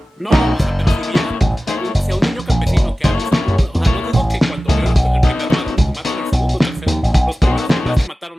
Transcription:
0.31 0.52 B1 loud
0.31 0.51 A3 loud
0.31 0.51 A3 medium
0.31 0.51 C#4 loud
0.31 0.51 D#4 loud
0.31 0.52 D#4 medium
0.31 0.48 D#4 loud
0.31 0.52 F#4 loud
0.31 0.52 F#4 medium
0.31 0.52 D#5 medium
0.31 kick loud
0.31 snare loud
0.31 crash medium
0.60 0.92 F#1 loud
0.60 kick medium
0.60 closed hi-hat medium
0.60 muted conga medium
0.87 1.09 A#3 medium
0.87 1.09 E4 medium
0.87 1.10 A4 medium
0.87 1.10 D#5 medium
0.87 kick medium
0.87 closed hi-hat medium
0.87 muted conga medium
1.03 closed hi-hat medium
1.14 1.36 A#3 medium
1.14 1.36 E4 medium
1.14 1.37 A4 medium
1.14 1.37 C#5 medium
1.14 snare loud
1.14 high conga medium
1.30 muted slap bass stroke soft
1.41 1.53 A1 medium
1.41 kick medium
1.41 closed hi-hat medium
1.41 low conga medium
1.57 closed hi-hat soft
1.67 1.90 A#3 medium
1.67 1.91 E4 medium
1.67 1.91 A4 medium
1.67 1.91 C#5 medium
1.67 closed hi-hat medium
1.67 muted conga soft
1.85 closed hi-hat soft
1.95 2.15 F#1 medium
1.95 closed hi-hat medium
2.11 closed hi-hat soft
2.22 snare loud
2.22 high conga medium
2.39 closed hi-hat soft
2.39 high conga soft
2.49 2.62 A#1 medium
2.49 closed hi-hat medium
2.49 high conga medium
2.66 2.77 E1 medium
2.66 closed hi-hat soft
2.77 2.89 F#1 medium
2.77 kick medium
2.77 closed hi-hat medium
2.77 muted conga soft
3.04 3.16 F#1 medium
3.04 3.27 A#3 medium
3.04 3.27 E4 medium
3.04 3.27 A4 medium
3.04 3.27 C#5 loud
3.04 kick loud
3.04 closed hi-hat medium
3.04 muted conga soft
3.20 closed hi-hat medium
3.31 3.54 A#3 medium
3.31 3.55 E4 medium
3.31 3.55 A4 medium
3.31 3.55 C#5 medium
3.31 muted slap bass stroke soft
3.31 snare loud
3.31 high conga medium
3.48 3.56 F#2 medium
3.48 closed hi-hat soft
3.58 kick medium
3.58 closed hi-hat medium
3.75 3.83 E2 medium
3.75 closed hi-hat soft
3.85 4.09 A#3 medium
3.85 4.09 E4 medium
3.85 4.09 A4 medium
3.85 4.09 C#5 medium
3.85 kick loud
3.85 closed hi-hat medium
3.85 muted conga soft
3.85 low conga medium
4.13 4.34 A1 medium
4.13 closed hi-hat medium
4.13 low conga medium
4.30 closed hi-hat soft
4.41 snare loud
4.41 high conga medium
4.58 high conga medium
4.68 4.80 C#2 medium
4.68 4.91 A#3 medium
4.68 4.91 E4 medium
4.68 4.91 A4 medium
4.68 4.91 D#5 medium
4.68 closed hi-hat medium
4.68 high conga medium
4.85 4.96 A#1 medium
4.85 closed hi-hat soft
4.95 5.29 B1 loud
4.95 kick medium
4.95 closed hi-hat medium
4.95 muted conga soft
5.23 5.46 B3 medium
5.23 5.46 D#4 medium
5.23 5.46 A4 medium
5.23 5.47 D#5 loud
5.23 kick medium
5.23 closed hi-hat medium
5.23 muted conga medium
5.39 closed hi-hat medium
5.50 5.73 B3 medium
5.50 5.73 D#4 medium
5.50 5.73 A4 medium
5.50 5.73 C#5 medium
5.50 snare loud
5.50 high conga medium
5.67 muted slap bass stroke soft
5.67 closed hi-hat soft
5.77 5.90 C#2 medium
5.77 kick medium
5.77 closed hi-hat medium
5.77 low conga medium
5.95 closed hi-hat soft
6.05 6.28 B3 medium
6.05 6.28 D#4 medium
6.05 6.28 A4 medium
6.05 6.28 C#5 medium
6.05 closed hi-hat medium
6.05 muted conga soft
6.32 6.53 B1 medium
6.32 closed hi-hat medium
6.32 muted conga soft
6.49 closed hi-hat soft
6.60 snare loud
6.60 high conga medium
6.77 high conga medium
6.86 6.99 D#2 medium
6.86 closed hi-hat medium
6.86 high conga medium
7.03 7.11 A1 medium
7.03 closed hi-hat soft
7.14 7.27 B1 medium
7.14 kick medium
7.14 closed hi-hat medium
7.14 muted conga soft
7.31 closed hi-hat soft
7.42 7.54 B1 medium
7.42 7.65 B3 medium
7.42 7.65 D#4 medium
7.42 7.65 A4 medium
7.42 7.65 C#5 medium
7.42 kick medium
7.42 closed hi-hat medium
7.42 muted conga medium
7.58 closed hi-hat medium
7.69 7.92 B3 medium
7.69 7.92 D#4 medium
7.69 7.93 A4 loud
7.69 7.93 C#5 medium
7.69 muted slap bass stroke soft
7.69 snare loud
7.69 high conga medium
7.86 7.94 B2 medium
7.86 closed hi-hat soft
7.96 kick medium
7.96 snare soft
7.96 open hi-hat medium

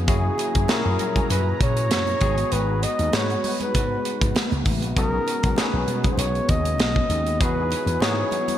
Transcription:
0.00 2.18 G#4 loud
0.08 0.29 F#2 loud
0.08 2.20 F#3 medium
0.08 0.60 A#3 medium
0.08 0.60 C#4 medium
0.08 2.19 E4 medium
0.08 0.60 E4 medium
0.08 0.60 F#4 medium
0.08 0.60 G#4 medium
0.08 0.71 G#4 medium
0.08 4.92 A#5 medium
0.08 kick loud
0.08 closed hi-hat medium
0.08 muted conga soft
0.38 closed hi-hat medium
0.38 muted conga soft
0.55 0.64 F#2 loud
0.55 kick medium
0.55 closed hi-hat medium
0.68 1.71 A#2 medium
0.68 1.71 C#4 medium
0.68 1.71 E4 medium
0.68 1.71 F#4 medium
0.68 1.72 G#4 medium
0.68 1.30 A#4 medium
0.68 snare loud
0.68 closed hi-hat medium
0.68 high conga medium
0.85 0.95 F#2 loud
0.99 1.20 F#3 loud
0.99 closed hi-hat medium
0.99 low conga medium
1.16 kick medium
1.16 closed hi-hat soft
1.16 low conga medium
1.30 1.51 F#2 loud
1.30 1.58 B4 loud
1.30 closed hi-hat medium
1.30 muted conga soft
1.61 1.91 A#2 medium
1.61 2.54 C#5 loud
1.61 kick medium
1.61 closed hi-hat medium
1.61 muted conga soft
1.77 closed hi-hat medium
1.91 2.12 F#2 medium
1.91 snare loud
1.91 closed hi-hat loud
1.91 high conga medium
2.07 closed hi-hat soft
2.07 high conga medium
2.21 2.42 G#1 medium
2.21 2.99 G#3 medium
2.21 4.94 G#3 medium
2.21 2.99 B3 medium
2.21 2.99 D#4 medium
2.21 2.99 F#4 medium
2.21 4.94 F#4 medium
2.21 2.99 G#4 medium
2.21 4.94 B4 medium
2.21 kick loud
2.21 closed hi-hat medium
2.38 closed hi-hat medium
2.52 2.84 G#1 loud
2.52 2.85 B4 loud
2.52 closed hi-hat medium
2.52 muted conga soft
2.82 3.18 D#5 loud
2.82 closed hi-hat medium
2.82 muted conga soft
2.99 3.09 D#2 loud
2.99 closed hi-hat soft
3.13 3.34 G#2 medium
3.13 4.16 G#3 medium
3.13 4.16 B3 medium
3.13 4.16 D#4 medium
3.13 4.16 F#4 medium
3.13 4.16 B4 medium
3.13 3.62 C#5 medium
3.13 snare loud
3.13 closed hi-hat medium
3.13 high conga medium
3.30 closed hi-hat soft
3.44 open hi-hat medium
3.44 low conga medium
3.60 4.49 B4 medium
3.60 closed hi-hat medium
3.60 low conga medium
3.74 3.95 G#2 loud
3.74 kick medium
3.74 closed hi-hat loud
3.74 muted conga soft
4.05 closed hi-hat medium
4.05 muted conga soft
4.21 4.31 G#2 medium
4.21 kick loud
4.21 closed hi-hat medium
4.35 snare loud
4.35 closed hi-hat medium
4.35 high conga medium
4.51 4.61 C#2 medium
4.51 closed hi-hat soft
4.51 high conga medium
4.65 4.82 A1 medium
4.65 kick loud
4.65 open hi-hat medium
4.82 4.92 A#1 medium
4.82 closed hi-hat medium
4.96 5.17 B1 loud
4.96 7.38 G#3 loud
4.96 8.57 B3 medium
4.96 5.48 B3 medium
4.96 8.57 C#4 medium
4.96 5.48 C#4 medium
4.96 5.48 D#4 medium
4.96 5.49 F#4 medium
4.96 5.49 G#4 medium
4.96 5.59 A#4 loud
4.96 kick loud
4.96 closed hi-hat medium
4.96 muted conga soft
5.27 closed hi-hat medium
5.27 muted conga soft
5.43 5.53 B1 loud
5.43 kick medium
5.43 closed hi-hat medium
5.56 6.59 B3 medium
5.56 6.59 C#4 medium
5.56 6.60 D#4 medium
5.56 6.60 F#4 medium
5.56 6.60 G#4 medium
5.56 6.14 B4 medium
5.56 snare loud
5.56 closed hi-hat medium
5.56 high conga medium
5.73 5.83 B1 medium
5.87 6.09 B2 loud
5.87 closed hi-hat medium
5.87 low conga medium
6.04 kick medium
6.04 closed hi-hat soft
6.04 low conga medium
6.13 6.21 C5 medium
6.17 6.39 B1 loud
6.17 6.51 C#5 loud
6.17 closed hi-hat loud
6.17 muted conga soft
6.35 closed hi-hat soft
6.49 6.79 D#2 medium
6.49 7.43 D#5 loud
6.49 kick medium
6.49 closed hi-hat medium
6.49 muted conga soft
6.65 closed hi-hat medium
6.78 7.00 B1 medium
6.78 snare loud
6.78 closed hi-hat medium
6.78 high conga medium
6.95 kick medium
6.95 high conga medium
7.09 7.40 D#2 medium
7.09 closed hi-hat medium
7.26 closed hi-hat medium
7.40 7.73 E2 loud
7.40 8.57 E3 loud
7.40 7.92 B3 medium
7.40 7.92 D#4 medium
7.40 7.92 E4 medium
7.40 7.92 F#4 medium
7.40 8.57 G#4 loud
7.40 7.92 G#4 medium
7.40 8.03 B4 loud
7.40 kick loud
7.40 closed hi-hat medium
7.40 muted conga soft
7.71 closed hi-hat medium
7.71 muted conga soft
7.86 7.96 E2 loud
7.86 closed hi-hat soft
8.00 8.22 G#2 medium
8.00 8.57 B3 medium
8.00 8.57 D#4 medium
8.00 8.57 E4 medium
8.00 8.57 F#4 medium
8.00 8.57 G#4 medium
8.00 8.57 C#5 loud
8.00 snare loud
8.00 closed hi-hat medium
8.00 high conga medium
8.31 closed hi-hat medium
8.31 low conga medium
8.48 closed hi-hat medium
8.48 low conga medium

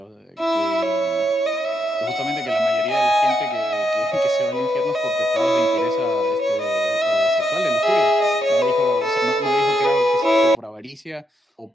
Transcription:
0.39 0.79 E4 medium
0.39 0.79 E5 medium
0.82 1.45 C#5 medium
1.46 1.67 D#5 medium
1.65 2.07 E5 medium
2.07 2.49 F#5 medium
2.49 2.90 E5 medium
2.90 3.29 D#5 medium
2.90 3.31 G#5 medium
3.31 3.52 F#5 medium
3.53 3.73 E5 medium
3.72 4.14 D#5 medium
4.14 4.54 C#5 medium
4.55 4.95 B4 medium
4.95 5.37 D#5 medium
5.36 5.75 E4 medium
5.36 5.78 C#5 medium
5.78 6.40 B4 medium
6.41 6.61 C#5 medium
6.61 7.01 D#5 medium
7.02 7.42 E5 medium
7.42 7.82 D#5 medium
7.83 8.20 G#4 medium
7.83 8.23 E5 medium
8.22 8.42 D#5 medium
8.44 8.63 C#5 medium
8.62 9.03 B4 medium
9.03 9.43 A4 medium
9.44 9.83 G#4 medium
9.84 10.24 B4 medium
10.24 10.55 E4 medium
10.24 10.55 C#5 medium

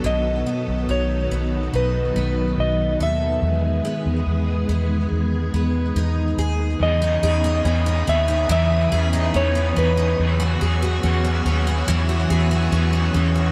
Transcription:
0.00 0.41 B1 medium
0.00 3.39 F#3 medium
0.00 0.46 B3 medium
0.00 3.38 B3 medium
0.00 0.88 F#4 medium
0.00 0.49 A4 medium
0.00 3.38 A4 medium
0.04 3.42 B2 medium
0.04 6.76 D#3 medium
0.04 0.92 D#5 medium
0.46 1.31 B3 medium
0.68 0.86 B1 medium
0.89 1.26 B1 loud
0.89 1.73 D#4 medium
0.89 1.75 C#5 medium
1.31 1.68 B1 medium
1.31 2.15 B3 medium
1.73 2.11 B1 medium
1.73 3.03 D#4 medium
1.73 2.55 B4 medium
2.16 2.53 B1 medium
2.16 3.84 B3 medium
2.58 2.95 B1 medium
2.58 3.02 D#5 loud
3.00 3.37 D#2 medium
3.00 3.51 A4 medium
3.00 5.93 E5 medium
3.42 3.79 E2 medium
3.42 6.77 G#3 medium
3.42 6.77 B3 medium
3.42 6.77 G#4 medium
3.85 4.69 B3 medium
4.06 4.24 E2 medium
4.27 4.64 E2 medium
4.69 5.06 E2 medium
4.69 5.53 B3 medium
5.11 5.48 E2 medium
5.54 5.91 E2 medium
5.54 7.65 B3 medium
5.96 6.33 E2 medium
5.96 7.01 D#4 medium
6.38 6.75 D#2 medium
6.38 7.23 G#4 medium
6.79 7.17 E2 medium
6.79 7.23 C#3 medium
6.79 7.22 E3 medium
6.79 7.23 B3 medium
6.79 7.23 C#4 medium
6.79 7.22 D#4 medium
6.79 7.20 G#4 medium
6.79 13.52 C#5 medium
6.79 8.09 D#5 loud
6.79 10.15 G#5 medium
6.79 10.15 B5 medium
6.79 10.15 D#6 medium
7.02 7.43 D#4 medium
7.21 7.60 E2 medium
7.21 7.65 B3 soft
7.21 7.65 D#4 soft
7.21 7.64 G#4 medium
7.21 8.91 G#4 medium
7.27 7.62 C#4 soft
7.44 7.85 D#4 medium
7.64 8.02 E2 loud
7.64 8.07 B3 medium
7.64 8.08 B3 medium
7.64 8.07 C#4 medium
7.68 8.09 D#4 medium
7.68 8.05 G#4 medium
7.86 8.27 D#4 medium
8.07 8.45 D#2 medium
8.07 9.34 B3 medium
8.07 8.50 B3 soft
8.07 8.49 G#4 medium
8.07 8.51 E5 loud
8.12 8.50 C#4 soft
8.28 8.70 D#4 medium
8.49 8.86 E2 loud
8.49 8.92 C#3 medium
8.49 8.92 E3 medium
8.49 10.43 E3 medium
8.49 8.93 B3 medium
8.49 8.92 C#4 medium
8.49 8.90 G#4 medium
8.49 9.38 E5 loud
8.91 9.29 E2 loud
8.91 9.34 B3 medium
8.91 9.34 G#4 medium
8.91 10.43 G#4 medium
8.96 9.32 C#4 soft
9.13 9.54 D#4 medium
9.33 9.71 E2 loud
9.33 9.76 B3 medium
9.33 9.77 B3 medium
9.33 9.76 C#4 medium
9.33 9.78 C#5 loud
9.37 9.76 D#4 medium
9.37 9.74 G#4 medium
9.55 9.96 D#4 medium
9.75 10.14 E2 loud
9.75 11.03 B3 medium
9.75 10.20 B3 medium
9.75 10.19 D#4 medium
9.75 10.18 G#4 medium
9.75 12.27 B4 medium
9.81 10.20 C#4 soft
9.97 10.27 D#4 medium
10.18 10.56 E2 loud
10.18 10.61 C#3 medium
10.18 10.60 E3 medium
10.18 10.61 F#3 medium
10.18 10.62 B3 loud
10.18 10.61 B4 medium
10.18 13.52 F#5 medium
10.18 13.52 G#5 medium
10.18 13.52 E6 medium
10.22 10.59 G#4 medium
10.40 10.81 F#4 medium
10.60 10.98 E2 loud
10.60 11.03 B3 soft
10.60 11.03 G#4 medium
10.60 12.30 G#4 medium
10.60 11.04 B4 medium
10.66 11.01 F#3 soft
10.82 11.23 F#4 medium
11.02 11.40 E2 loud
11.02 11.45 F#3 medium
11.02 11.46 B3 medium
11.02 11.45 C#4 medium
11.02 11.46 B4 medium
11.07 11.43 G#4 medium
11.24 11.66 F#4 medium
11.45 11.83 D#2 medium
11.45 11.88 B3 soft
11.45 12.72 C#4 medium
11.45 11.87 G#4 medium
11.45 11.88 B4 medium
11.50 11.87 F#3 medium
11.67 12.08 F#4 medium
11.87 12.25 E2 loud
11.87 12.30 C#3 medium
11.87 12.29 E3 medium
11.87 13.52 E3 medium
11.87 12.30 F#3 loud
11.87 12.30 B3 medium
11.87 12.30 B4 loud
11.91 12.27 G#4 medium
12.09 12.50 F#4 medium
12.29 12.67 E2 loud
12.29 12.71 G#4 medium
12.29 13.52 G#4 medium
12.29 12.73 B4 medium
12.33 12.70 F#3 soft
12.33 12.72 B3 medium
12.51 12.92 F#4 medium
12.71 13.09 E2 loud
12.71 13.14 F#3 medium
12.71 13.15 B3 medium
12.71 13.14 C#4 medium
12.71 13.14 B4 medium
12.77 13.12 G#4 medium
12.93 13.34 F#4 medium
13.13 13.52 E2 loud
13.13 13.52 C#4 medium
13.13 13.52 G#4 medium
13.13 13.52 B4 medium
13.18 13.52 F#3 medium
13.18 13.52 B3 medium
13.35 13.52 F#4 medium

